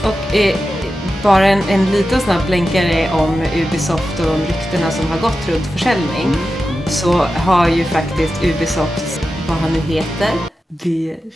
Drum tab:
HH |oooooooo|oooooooo|oooooooo|oooooooo|
SD |--o---o-|--o---o-|--o---o-|--o---o-|
BD |oo-ooo--|oo-ooo-o|oo-ooo--|oo-ooo-o|

HH |oooooooo|
SD |--o---o-|
BD |oo-ooo--|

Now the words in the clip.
Och eh, bara en, en liten snabb blänkare om Ubisoft och de ryktena som har gått runt försäljning. Så har ju faktiskt Ubisoft, vad han nu heter, det,